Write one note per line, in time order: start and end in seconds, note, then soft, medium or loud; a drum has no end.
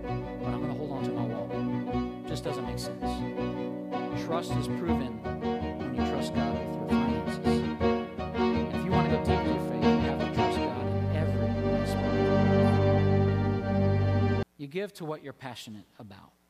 0.00 1.87 B2 soft
0.00 1.87 F#3 soft
0.00 1.88 B3 soft
0.00 0.22 B3 soft
0.00 1.88 D4 soft
0.00 2.83 E5 soft
0.00 impact soft
0.06 0.15 B1 soft
0.06 0.14 B2 soft
0.06 0.24 B3 soft
0.06 0.24 F#4 soft
0.21 0.29 D4 soft
0.21 0.33 B4 soft
0.26 0.33 B2 soft
0.26 0.33 B3 soft
0.39 0.58 B3 soft
0.39 0.60 F#4 soft
0.44 0.51 B1 soft
0.44 0.51 B2 soft
0.44 0.61 B3 soft
0.57 0.65 D4 soft
0.62 0.69 B2 soft
0.62 0.70 B3 soft
0.62 0.70 B4 soft
0.94 1.13 B3 soft
0.99 1.07 B2 soft
0.99 1.16 B3 soft
0.99 1.16 F#4 soft
1.13 1.24 B1 soft
1.13 1.21 D4 soft
1.17 1.25 B2 soft
1.17 1.25 B3 soft
1.17 1.26 B4 soft
1.29 1.37 F#4 soft
1.36 1.43 B2 soft
1.36 1.45 B3 soft
1.36 1.43 D5 soft
1.49 1.69 B3 soft
1.53 1.61 B1 soft
1.53 1.61 B2 soft
1.53 1.72 B3 soft
1.53 1.71 F#4 soft
1.67 1.75 D4 soft
1.73 1.80 B2 soft
1.73 1.81 B3 soft
1.73 1.81 B4 soft
1.87 4.83 F#3 soft
1.87 2.06 B3 soft
1.91 1.99 B1 soft
1.91 4.84 B2 soft
1.91 1.99 B2 soft
1.91 4.84 B3 soft
1.91 2.09 B3 soft
1.91 4.84 D4 soft
1.91 2.10 F#4 soft
2.25 2.36 B1 soft
2.25 2.36 B2 soft
2.25 2.33 F#4 soft
2.29 2.36 B3 soft
2.29 2.37 D5 soft
2.45 2.54 B2 soft
2.45 2.63 B3 soft
2.45 2.64 B3 soft
2.45 2.65 F#4 soft
2.62 2.73 B2 soft
2.62 2.73 B3 soft
2.62 2.70 D4 soft
2.62 2.73 B4 soft
2.66 2.73 B1 soft
2.82 2.92 B2 soft
2.82 2.91 B3 soft
2.82 2.90 F#4 soft
2.82 2.91 D5 soft
3.01 3.10 B1 soft
3.01 3.10 B2 soft
3.01 3.19 B3 soft
3.01 3.18 B3 soft
3.01 3.20 F#4 soft
3.19 3.28 B2 soft
3.19 3.27 B3 soft
3.19 3.27 D4 soft
3.19 3.29 B4 soft
3.36 3.47 B1 soft
3.36 3.47 B2 soft
3.36 3.55 B3 soft
3.36 3.56 F#4 soft
3.55 3.66 B2 soft
3.55 3.64 B3 soft
3.55 3.63 D4 soft
3.55 3.65 B4 soft
3.92 4.02 B2 soft
3.92 4.11 B3 medium
3.92 4.09 B3 medium
3.92 4.11 F#4 soft
4.10 4.21 B1 soft
4.10 4.21 B2 soft
4.10 4.19 B3 soft
4.10 4.18 D4 soft
4.10 4.20 B4 soft
4.31 4.39 B2 soft
4.31 4.38 B3 soft
4.31 4.38 F#4 soft
4.31 4.39 D5 soft
4.49 4.58 B1 soft
4.49 4.57 B2 medium
4.49 4.67 B3 soft
4.49 4.68 B3 soft
4.49 4.67 F#4 medium
4.68 4.76 B2 soft
4.68 4.76 B3 soft
4.68 4.76 D4 soft
4.68 4.77 B4 soft
4.87 4.94 D#2 medium
4.87 4.95 D#2 medium
4.87 7.65 D#3 medium
4.87 7.65 F#3 soft
4.87 5.04 A#3 soft
4.87 5.05 A#3 soft
4.87 7.64 A#3 medium
4.87 7.64 D#4 medium
4.87 5.05 F#4 soft
5.24 5.31 D#2 soft
5.24 5.32 D#2 soft
5.24 5.31 A#3 soft
5.24 5.32 F#4 soft
5.24 5.32 D#5 soft
5.41 5.50 D#2 medium
5.41 5.59 A#3 medium
5.41 5.60 F#4 soft
5.60 5.68 D#2 soft
5.60 5.69 D#2 soft
5.60 5.68 A#3 soft
5.60 5.68 D#4 soft
5.60 5.69 A#4 soft
5.78 5.86 D#2 soft
5.78 5.86 A#3 soft
5.78 5.87 F#4 soft
5.78 5.87 D#5 soft
5.96 6.04 D#2 medium
5.96 6.05 D#2 medium
5.96 6.14 A#3 medium
5.96 6.15 F#4 medium
6.15 6.23 D#2 soft
6.15 6.23 A#3 soft
6.15 6.24 D#4 soft
6.15 6.25 A#4 soft
6.33 6.41 D#2 medium
6.33 6.42 D#2 medium
6.33 6.51 A#3 medium
6.33 6.53 A#3 medium
6.33 6.52 F#4 medium
6.52 6.60 D#2 soft
6.52 6.60 A#3 soft
6.52 6.61 D#4 soft
6.52 6.62 A#4 soft
6.89 6.97 D#2 medium
6.89 7.06 A#3 medium
6.89 7.08 F#4 medium
7.07 7.15 D#2 soft
7.07 7.14 A#3 medium
7.07 7.16 D#4 soft
7.07 7.15 A#4 soft
7.26 7.33 D#2 soft
7.26 7.34 A#3 medium
7.26 7.34 F#4 medium
7.26 7.34 D#5 soft
7.44 7.52 D#2 medium
7.44 7.61 A#3 medium
7.44 7.62 F#4 medium
7.62 7.70 D#2 soft
7.62 7.71 A#3 medium
7.62 7.70 D#4 soft
7.62 7.70 A#4 medium
7.80 7.88 D#2 medium
7.80 10.70 D#3 medium
7.80 10.70 F#3 medium
7.80 7.98 A#3 medium
7.80 10.70 A#3 medium
7.80 7.99 A#3 medium
7.80 10.70 D#4 medium
7.80 7.99 F#4 medium
7.80 10.76 C#5 medium
8.17 8.25 D#2 soft
8.17 8.25 D#2 medium
8.17 8.25 A#3 soft
8.17 8.25 F#4 soft
8.17 8.26 D#5 medium
8.34 8.44 D#2 medium
8.34 8.52 A#3 medium
8.34 8.54 F#4 medium
8.53 8.62 D#2 medium
8.53 8.61 A#3 medium
8.53 8.60 D#4 soft
8.53 8.61 A#4 medium
8.73 8.80 D#2 medium
8.73 8.81 A#3 soft
8.73 8.80 F#4 medium
8.73 8.80 D#5 medium
8.90 8.98 D#2 medium
8.90 9.08 A#3 medium
8.90 9.09 A#3 medium
8.90 9.09 F#4 medium
9.09 9.18 D#2 medium
9.09 9.17 A#3 medium
9.09 9.16 D#4 soft
9.09 9.16 A#4 soft
9.27 9.34 D#2 medium
9.27 9.36 D#2 medium
9.27 9.45 A#3 medium
9.27 9.44 F#4 medium
9.44 9.54 D#2 medium
9.44 9.54 A#3 medium
9.44 9.52 D#4 medium
9.44 9.52 A#4 medium
9.82 9.90 D#2 medium
9.82 9.99 A#3 medium
9.82 10.00 A#3 medium
9.82 9.99 F#4 medium
10.00 10.07 D#2 medium
10.00 10.08 D#2 medium
10.00 10.10 A#3 medium
10.00 10.08 D#4 medium
10.00 10.09 A#4 medium
10.19 10.26 D#2 medium
10.19 10.26 A#3 medium
10.19 10.27 F#4 medium
10.19 10.27 D#5 medium
10.36 10.44 D#2 medium
10.36 10.54 A#3 medium
10.36 10.54 F#4 medium
10.55 10.62 D#2 medium
10.55 10.63 A#3 medium
10.55 10.63 D#4 medium
10.55 10.63 A#4 medium
10.72 13.61 G1 medium
10.72 13.61 G2 medium
10.72 13.62 D3 medium
10.72 13.62 G3 medium
10.72 13.60 A#3 medium
10.72 13.61 A#3 medium
10.72 13.60 G4 medium
10.72 13.61 G4 medium
10.72 13.62 D5 medium
13.28 14.43 A#4 medium
13.64 14.43 G1 medium
13.64 14.43 G2 medium
13.64 14.43 D3 medium
13.64 14.43 G3 medium
13.64 14.43 A#3 medium
13.64 14.43 G4 medium
13.64 14.43 D5 medium